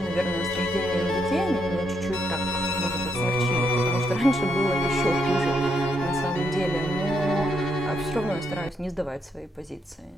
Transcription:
X:1
M:6/8
L:1/8
Q:3/8=57
K:F#m
V:1 name="Violin"
b3 a2 z | e'3 d'3 | c'3 ^e2 a | b2 a g2 f |]
V:2 name="Violin"
c6- | c3 B3 | G6 | F6 |]
V:3 name="Viola"
A6 | ^A3 F3 | ^E6 | F6 |]
V:4 name="Cello" clef=bass
F,,6- | F,,3 B,,3 | C,6 | D,6 |]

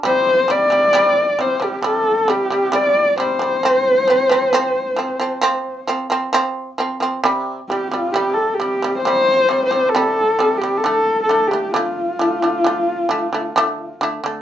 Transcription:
X:1
M:4/4
L:1/16
Q:1/4=67
K:none
V:1 name="Horsehead fiddle"
c2 d4 c G A2 G2 d2 c2- | c8- c2 z6 | z2 G F G A G2 c3 c A3 G | A2 A G F8- F2 z2 |]
V:2 name="Shamisen" clef=bass
[C,G,]2 [C,G,] [C,G,] [C,G,]2 [C,G,] [C,G,] [C,G,]2 [C,G,] [C,G,] [C,G,]2 [C,G,] [C,G,] | [F,C]2 [F,C] [F,C] [F,C]2 [F,C] [F,C] [F,C]2 [F,C] [F,C] [F,C]2 [F,C] [F,C] | [C,G,]2 [C,G,] [C,G,] [C,G,]2 [C,G,] [C,G,] [C,G,]2 [C,G,] [C,G,] [C,G,]2 [C,G,] [C,G,] | [D,A,]2 [D,A,] [D,A,] [D,A,]2 [D,A,] [D,A,] [D,A,]2 [D,A,] [D,A,] [D,A,]2 [D,A,] [D,A,] |]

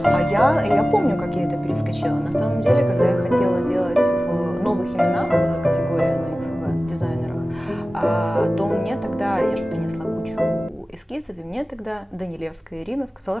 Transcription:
X:1
M:4/4
L:1/8
Q:1/4=90
K:Am
V:1 name="Upright piano"
[df] [ce] [df]4- [df] z | [Bd] [Ac] [FB]2 [Bd]3 [df] | [ce] [Bd] [ce]4- [ce] z | [Bd] [Ac] [EB]2 [Ac]3 [ce] |]
V:2 name="Upright piano" clef=bass
D,, A,, D, F, D, A,, [D,f] [A,,d] | B,, F, B, D B, F, B, F, | E,, C, E, C E,, B,, E, ^G, | A,, E, A, C A, E, A, E, |]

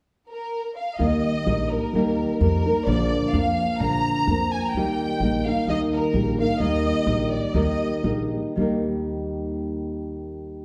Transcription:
X:1
M:2/4
L:1/16
Q:"Swing" 1/4=127
K:Eb
V:1 name="Violin section"
z2 B4 f2 | e6 B2- | B4 B4 | d4 f4 |
b6 a b | g6 f2 | e2 B4 f2 | e6 d2 |
e4 z4 | z8 | z8 |]
V:2 name="Nylon-string guitar"
z8 | [E,G,B,EB]4 [G,B,EB]4 | [E,G,B,EB]4 [G,B,EB]2 [B,EB]2 | [B,,D,F,B,DB]4 [F,B,DB]4 |
[B,,D,F,B,DB]4 [F,B,DB]4 | [E,G,B,EB]4 [G,B,EB]2 [B,EB]2 | [E,G,B,EB]4 [G,B,EB]2 [B,EB]2 | [E,G,B,EB]4 [G,B,EB]4 |
[E,G,B,EB]4 [G,B,EB]4 | [E,G,B,EB]8- | [E,G,B,EB]8 |]
V:3 name="Upright bass" clef=bass
z8 | E,,4 B,,,4 | E,,4 F,,4 | B,,,4 F,,4 |
B,,,4 F,,4 | E,,4 B,,,4 | E,,4 B,,,4 | E,,4 B,,,4 |
E,,4 B,,,4 | E,,8- | E,,8 |]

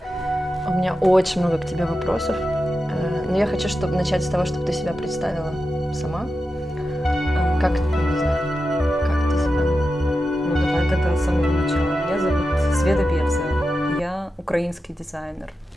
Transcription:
X:1
M:4/4
L:1/16
Q:1/4=137
K:Dmix
V:1 name="Synth texture"
f16- | f16- | f16- | f16 |
f'16- | f'16- | f'16- | f'16 |]
V:2 name="Soft synth lead"
f12 z4 | e12- e2 z2 | z16 | z16 |
f6 z2 e8 | d6 B8 z2 | f6 z2 e8 | d4 c2 B6 d4 |]
V:3 name="Analog synth pad"
[D,,D,FB]16- | [D,,D,FB]16- | [D,,D,FB]16- | [D,,D,FB]16 |
[D,DFB]16- | [D,DFB]16- | [D,DFB]16- | [D,DFB]16 |]
V:4 name="Analog synth bass" clef=bass
z16 | z16 | z16 | z16 |
D,, z D,,4 B,,, D,,3 z D,, z4 | D,, z D,,4 B,,, D,,3 z D,, z4 | D,, z D,,4 B,,, D,,3 z D,, z4 | D,, z D,,4 B,,, D,,3 z D,, z4 |]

